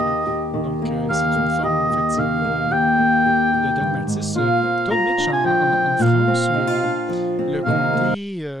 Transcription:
Already playing: steel-string acoustic guitar D#2 D#3 A#3 G4, oboe D#5
0.27 steel-string acoustic guitar G4
0.54 steel-string acoustic guitar D#3
0.82 steel-string acoustic guitar A#3
1.10 steel-string acoustic guitar D#2 G4, oboe F5
1.36 steel-string acoustic guitar A#3
1.63 steel-string acoustic guitar G4, oboe D#5
1.90 steel-string acoustic guitar G4
2.17 steel-string acoustic guitar D#3, oboe F5
2.44 steel-string acoustic guitar A#3
2.70 steel-string acoustic guitar D#2 G4, oboe G5
2.98 steel-string acoustic guitar A#3
3.26 steel-string acoustic guitar G4
3.54 steel-string acoustic guitar G4
3.80 steel-string acoustic guitar G2
4.07 steel-string acoustic guitar G#2
4.35 steel-string acoustic guitar A#2 F4, oboe F5
4.63 steel-string acoustic guitar C4
4.91 steel-string acoustic guitar F4, oboe A#5
5.18 steel-string acoustic guitar D4
5.33 oboe G#5
5.44 steel-string acoustic guitar F3, oboe G5
5.73 steel-string acoustic guitar C4
5.99 steel-string acoustic guitar A#2 F4, oboe F5
6.28 steel-string acoustic guitar C4
6.54 steel-string acoustic guitar D#4
6.67 steel-string acoustic guitar F4
6.83 steel-string acoustic guitar D4
7.09 steel-string acoustic guitar F3
7.39 steel-string acoustic guitar C4
7.65 steel-string acoustic guitar C3 D#3 A#3, oboe F5
7.69 steel-string acoustic guitar C4 D#4
7.93 steel-string acoustic guitar A#3

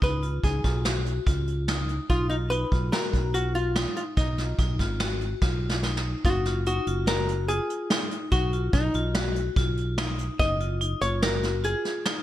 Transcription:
0.02 fingered electric bass C#2, vibraphone D#4, hollow-body jazz guitar B4, kick, closed hi-hat
0.23 vibraphone F4, closed hi-hat
0.43 fingered electric bass C#2, vibraphone D#4, hollow-body jazz guitar G#4, kick, closed hi-hat
0.64 fingered electric bass B1, vibraphone F4, kick, snare, closed hi-hat
0.85 vibraphone F#4, snare, closed hi-hat
1.06 closed hi-hat
1.27 fingered electric bass C#2, vibraphone F4, kick, closed hi-hat
1.47 closed hi-hat
1.68 vibraphone D#4, snare, closed hi-hat
1.89 closed hi-hat
2.10 fingered electric bass B1, vibraphone D#4, hollow-body jazz guitar F4, kick, closed hi-hat
2.30 hollow-body jazz guitar D#4, vibraphone F4, closed hi-hat
2.50 vibraphone D#4, hollow-body jazz guitar B4, closed hi-hat
2.72 fingered electric bass B1, vibraphone F4, kick, closed hi-hat
2.92 vibraphone F#4, hollow-body jazz guitar A#4, snare, closed hi-hat
3.13 fingered electric bass B1, kick, closed hi-hat
3.34 vibraphone F4, hollow-body jazz guitar F#4, closed hi-hat
3.55 hollow-body jazz guitar F4, closed hi-hat
3.76 vibraphone D#4, snare, closed hi-hat
3.96 hollow-body jazz guitar F4, closed hi-hat
4.17 fingered electric bass B1, vibraphone D#4, hollow-body jazz guitar D#4, kick, closed hi-hat
4.38 vibraphone F4, snare, closed hi-hat
4.59 fingered electric bass B1, vibraphone D#4, kick, snare, closed hi-hat
4.79 fingered electric bass G#1, vibraphone F4, kick, snare, closed hi-hat
5.00 vibraphone F#4, snare, closed hi-hat
5.21 closed hi-hat
5.42 fingered electric bass B1, vibraphone F4, kick, snare
5.69 snare
5.83 vibraphone D#4, snare
5.97 snare
6.24 fingered electric bass F#1, vibraphone D#4, hollow-body jazz guitar F#4, kick, closed hi-hat
6.45 vibraphone F4, snare, closed hi-hat
6.66 vibraphone D#4, hollow-body jazz guitar F#4, closed hi-hat
6.87 fingered electric bass F#1, vibraphone F4, closed hi-hat
7.07 vibraphone F#4, hollow-body jazz guitar A#4, snare, closed hi-hat
7.28 closed hi-hat
7.48 vibraphone F4, hollow-body jazz guitar G#4, closed hi-hat
7.70 closed hi-hat
7.90 vibraphone D#4, snare, closed hi-hat
8.11 closed hi-hat
8.32 fingered electric bass B1, vibraphone D#4, hollow-body jazz guitar F#4, kick, closed hi-hat
8.53 vibraphone F4, closed hi-hat
8.73 fingered electric bass B1, hollow-body jazz guitar D#4, vibraphone D#4, kick, closed hi-hat
8.94 fingered electric bass B1, vibraphone F4, closed hi-hat
9.15 vibraphone F#4, snare, closed hi-hat
9.36 closed hi-hat
9.56 fingered electric bass B1, vibraphone F4, kick, closed hi-hat
9.77 closed hi-hat
9.98 vibraphone D#4, snare, closed hi-hat
10.19 closed hi-hat
10.39 fingered electric bass F#1, vibraphone D#4, hollow-body jazz guitar D#5, kick, closed hi-hat
10.60 vibraphone F4, closed hi-hat
10.81 vibraphone D#4, closed hi-hat
11.01 fingered electric bass F#1, vibraphone F4, hollow-body jazz guitar C#5, closed hi-hat
11.22 vibraphone F#4, hollow-body jazz guitar A#4, snare, closed hi-hat
11.43 snare, closed hi-hat
11.64 vibraphone F4, hollow-body jazz guitar G#4, closed hi-hat
11.85 snare, closed hi-hat
12.06 vibraphone D#4, snare, closed hi-hat

